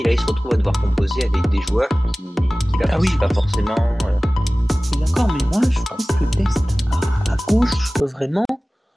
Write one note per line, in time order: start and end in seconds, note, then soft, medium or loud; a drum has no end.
0.05 kick loud
0.18 0.26 A#1 loud
0.18 cowbell medium
0.28 kick medium
0.28 closed hi-hat medium
0.28 low woodblock medium
0.51 kick loud
0.65 0.94 A#1 loud
0.65 mid tom medium
0.74 closed hi-hat medium
0.74 cowbell medium
0.74 low woodblock soft
0.98 1.36 A#1 medium
0.98 kick loud
1.11 low woodblock medium
1.21 closed hi-hat loud
1.34 1.42 F2 medium
1.34 cowbell medium
1.44 kick loud
1.58 low woodblock soft
1.67 1.78 A#1 medium
1.67 closed hi-hat loud
1.91 kick loud
1.91 cowbell medium
1.91 low woodblock medium
2.04 2.12 A#1 loud
2.14 closed hi-hat loud
2.37 kick loud
2.37 low woodblock soft
2.51 2.80 A#1 loud
2.51 cowbell medium
2.60 closed hi-hat loud
2.60 mid tom medium
2.74 low woodblock medium
2.84 3.22 A#1 medium
2.84 kick loud
2.97 mid tom medium
3.07 closed hi-hat medium
3.07 cowbell medium
3.20 3.28 F2 medium
3.20 low woodblock soft
3.30 kick loud
3.43 mid tom medium
3.53 3.64 A#1 medium
3.53 closed hi-hat loud
3.53 low woodblock medium
3.67 cowbell medium
3.77 kick loud
3.90 4.20 A#1 medium
4.00 kick medium
4.00 closed hi-hat medium
4.00 low woodblock soft
4.23 kick loud
4.23 cowbell medium
4.36 4.66 A#1 loud
4.36 mid tom medium
4.36 low woodblock medium
4.47 closed hi-hat medium
4.70 5.08 A#1 medium
4.70 kick loud
4.70 cowbell medium
4.70 cabasa medium
4.83 cabasa soft
4.93 closed hi-hat medium
4.93 low woodblock soft
5.06 5.14 F2 medium
5.06 cabasa soft
5.16 kick loud
5.16 cross-stick medium
5.16 cabasa medium
5.29 cowbell medium
5.29 low woodblock medium
5.40 5.50 A#1 medium
5.40 closed hi-hat medium
5.53 cabasa soft
5.63 kick loud
5.63 cabasa medium
5.76 5.84 A#1 loud
5.76 low woodblock soft
5.86 closed hi-hat medium
5.86 cowbell medium
5.99 cabasa soft
6.09 kick loud
6.09 cross-stick medium
6.09 cabasa medium
6.09 low woodblock medium
6.23 6.52 A#1 loud
6.33 closed hi-hat medium
6.33 mid tom medium
6.46 cowbell medium
6.56 6.94 A#1 loud
6.56 kick loud
6.56 cabasa medium
6.56 low woodblock soft
6.69 mid tom medium
6.69 cabasa soft
6.79 closed hi-hat medium
6.92 7.00 F2 medium
6.92 cabasa soft
6.92 low woodblock medium
7.02 kick loud
7.02 cross-stick medium
7.02 cowbell medium
7.02 cabasa medium
7.16 mid tom medium
7.26 7.36 A#1 loud
7.26 closed hi-hat medium
7.39 cabasa soft
7.39 low woodblock soft
7.49 kick loud
7.49 cabasa medium
7.62 7.70 A#1 loud
7.62 cowbell medium
7.72 kick medium
7.72 closed hi-hat medium
7.72 low woodblock medium
7.85 cabasa soft
7.95 kick loud
7.95 cross-stick medium
7.95 cabasa medium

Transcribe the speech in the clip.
Et là, il se retrouve à devoir composer avec des joueurs qui, qui Ah oui. pas forcément. euh. D'accord, mais moi, je trouve que Dest à, à gauche, vraiment.